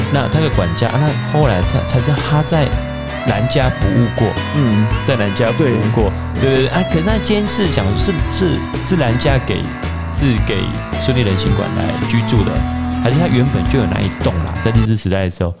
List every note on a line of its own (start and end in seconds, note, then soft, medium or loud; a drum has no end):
0.00 0.26 F#2 medium
0.00 0.30 B2 medium
0.00 0.30 G#3 medium
0.00 0.50 B4 medium
0.33 0.49 A2 medium
0.33 0.51 B2 medium
0.33 0.51 F#3 medium
0.33 closed hi-hat medium
0.52 0.97 G#2 medium
0.52 0.84 B2 medium
0.52 0.85 F#3 medium
0.52 0.88 D#5 loud
0.52 kick loud
0.52 closed hi-hat medium
0.87 1.05 B2 medium
0.87 1.06 F#3 medium
0.87 1.45 D#5 medium
0.87 closed hi-hat medium
1.07 1.39 B2 medium
1.07 1.52 B2 medium
1.07 1.39 G#3 medium
1.07 snare loud
1.07 closed hi-hat medium
1.43 1.61 B2 medium
1.43 1.61 F#3 medium
1.43 1.64 B4 medium
1.43 kick medium
1.43 closed hi-hat medium
1.62 2.07 E1 medium
1.62 1.94 E2 medium
1.62 1.94 B2 medium
1.62 1.99 D5 medium
1.62 kick loud
1.62 snare soft
1.62 closed hi-hat medium
1.97 2.15 E2 medium
1.97 2.15 B2 medium
1.97 2.17 B4 medium
1.97 closed hi-hat medium
2.17 2.46 B1 medium
2.17 2.49 E2 medium
2.17 2.49 C#3 medium
2.17 2.74 B4 medium
2.17 snare loud
2.17 closed hi-hat medium
2.52 2.69 D2 medium
2.52 2.70 E2 medium
2.52 2.70 B2 medium
2.52 closed hi-hat medium
2.72 3.16 C#2 medium
2.72 3.03 E2 medium
2.72 3.04 B2 medium
2.72 3.06 D5 loud
2.72 kick loud
2.72 snare soft
2.72 closed hi-hat medium
3.07 3.25 E2 medium
3.07 3.25 B2 medium
3.07 3.63 E5 medium
3.07 snare soft
3.07 closed hi-hat medium
3.27 3.71 A#1 medium
3.27 3.58 E2 medium
3.27 3.59 C#3 medium
3.27 snare loud
3.27 closed hi-hat medium
3.62 3.79 E2 medium
3.62 3.80 B2 medium
3.62 5.43 D#5 medium
3.62 kick medium
3.62 closed hi-hat medium
3.81 4.25 B1 medium
3.81 4.13 B2 medium
3.81 4.13 F#3 medium
3.81 kick loud
3.81 closed hi-hat medium
4.16 4.34 B2 medium
4.16 4.34 F#3 medium
4.16 snare soft
4.16 closed hi-hat medium
4.36 4.64 F#2 medium
4.36 4.68 B2 medium
4.36 4.68 G#3 medium
4.36 4.56 B4 medium
4.36 snare loud
4.36 closed hi-hat medium
4.56 4.73 D5 medium
4.71 4.87 A2 medium
4.71 4.89 B2 medium
4.71 4.89 F#3 medium
4.71 4.90 B4 medium
4.71 closed hi-hat medium
4.90 5.35 G#2 medium
4.90 5.22 B2 medium
4.90 5.22 F#3 medium
4.90 5.09 B4 medium
4.90 kick loud
4.90 snare soft
4.90 closed hi-hat medium
5.10 5.27 D5 medium
5.26 5.43 B2 medium
5.26 5.44 F#3 medium
5.26 5.45 B4 medium
5.26 closed hi-hat medium
5.45 5.77 B2 medium
5.45 5.90 B2 medium
5.45 5.77 G#3 medium
5.45 5.80 B4 medium
5.45 snare medium
5.64 snare medium
5.80 5.98 B2 medium
5.80 5.98 F#3 medium
5.80 snare medium
6.00 6.44 E1 medium
6.00 6.31 E2 medium
6.00 6.32 B2 medium
6.00 kick loud
6.00 closed hi-hat medium
6.35 6.53 E2 medium
6.35 6.53 B2 medium
6.35 6.56 E5 medium
6.35 closed hi-hat medium
6.54 6.83 B1 medium
6.54 6.86 E2 medium
6.54 6.87 C#3 medium
6.54 6.74 C#5 medium
6.54 snare loud
6.54 closed hi-hat medium
6.76 6.92 E5 medium
6.89 7.05 D2 medium
6.89 7.08 E2 medium
6.89 7.08 B2 medium
6.89 closed hi-hat medium
6.94 7.10 C#5 medium
7.09 7.54 C#2 medium
7.09 7.41 E2 medium
7.09 7.41 B2 medium
7.09 7.28 B4 medium
7.09 kick loud
7.09 closed hi-hat medium
7.29 7.46 G#4 medium
7.44 7.62 E2 medium
7.44 7.62 B2 medium
7.44 7.65 B4 medium
7.44 snare soft
7.44 closed hi-hat medium
7.64 7.96 E2 medium
7.64 8.08 E2 medium
7.64 7.96 C#3 medium
7.64 7.84 G#4 medium
7.64 snare loud
7.64 closed hi-hat medium
7.84 8.02 F#4 medium
7.99 8.17 E2 medium
7.99 8.17 B2 medium
7.99 8.19 E4 medium
7.99 kick medium
7.99 closed hi-hat medium
8.18 8.63 E1 medium
8.18 8.50 E2 medium
8.18 8.51 B2 medium
8.18 9.26 E4 medium
8.18 kick loud
8.18 closed hi-hat medium
8.53 8.71 E2 medium
8.53 8.72 B2 medium
8.53 snare soft
8.53 closed hi-hat medium
8.73 9.01 B1 medium
8.73 9.05 E2 medium
8.73 9.05 C#3 medium
8.73 snare medium
8.73 closed hi-hat medium
9.08 9.24 D2 medium
9.08 9.26 E2 medium
9.08 9.27 B2 medium
9.08 closed hi-hat medium
9.28 9.72 C#2 medium
9.28 9.60 E2 medium
9.28 9.60 B2 medium
9.28 kick loud
9.28 closed hi-hat medium
9.63 9.81 E2 medium
9.63 9.82 B2 medium
9.63 closed hi-hat medium
9.83 10.14 E2 medium
9.83 10.27 E2 medium
9.83 10.15 C#3 medium
9.83 snare loud
9.83 closed hi-hat medium
10.18 10.36 E2 medium
10.18 10.36 B2 medium
10.18 kick medium
10.18 closed hi-hat medium
10.37 10.82 A1 medium
10.37 10.69 A2 medium
10.37 10.70 E3 medium
10.37 kick loud
10.37 closed hi-hat medium
10.73 10.90 A2 medium
10.73 10.91 E3 medium
10.73 snare soft
10.73 closed hi-hat medium
10.92 11.20 E2 medium
10.92 11.24 A2 medium
10.92 11.24 F#3 medium
10.92 11.11 E5 medium
10.92 snare loud
10.92 closed hi-hat medium
11.13 11.29 B4 medium
11.27 11.43 G2 medium
11.27 11.45 A2 medium
11.27 11.46 E3 loud
11.27 closed hi-hat medium
11.31 11.48 A4 medium
11.47 11.91 F#2 medium
11.47 11.79 A2 medium
11.47 11.79 E3 medium
11.47 11.66 G4 medium
11.47 kick loud
11.47 snare soft
11.47 closed hi-hat medium
11.68 11.84 E4 medium
11.82 12.00 A2 medium
11.82 12.00 E3 medium
11.82 12.02 B3 loud
11.82 closed hi-hat medium
12.01 12.45 A2 medium
12.01 12.33 A2 medium
12.01 12.33 F#3 medium
12.01 12.21 A#3 medium
12.01 snare loud
12.01 closed hi-hat medium
12.21 12.38 A3 loud
12.36 12.54 A2 medium
12.36 12.55 E3 medium
12.36 13.99 B3 loud
12.36 kick medium
12.36 closed hi-hat medium
12.56 13.00 E1 medium
12.56 12.88 E2 medium
12.56 12.88 B2 medium
12.56 kick loud
12.56 closed hi-hat medium
12.91 13.09 E2 medium
12.91 13.09 B2 medium
12.91 closed hi-hat medium
13.11 13.39 B1 medium
13.11 13.43 E2 medium
13.11 13.43 C#3 medium
13.11 snare medium
13.11 closed hi-hat medium
13.45 13.61 D2 medium
13.45 13.64 E2 medium
13.45 13.64 B2 medium
13.45 closed hi-hat medium
13.65 14.10 C#2 medium
13.65 13.97 E2 medium
13.65 13.97 B2 medium
13.65 kick loud
13.65 closed hi-hat medium
14.00 14.19 E2 medium
14.00 14.19 B2 medium
14.00 closed hi-hat medium
14.19 14.64 E2 medium
14.19 14.52 E2 medium
14.19 14.52 C#3 medium
14.19 snare loud
14.19 closed hi-hat medium
14.55 14.73 E2 medium
14.55 14.73 B2 medium
14.55 closed hi-hat medium
14.75 14.86 A1 medium
14.75 14.86 A2 medium
14.75 14.86 E3 medium
14.75 14.86 A4 loud
14.75 kick loud
14.75 closed hi-hat medium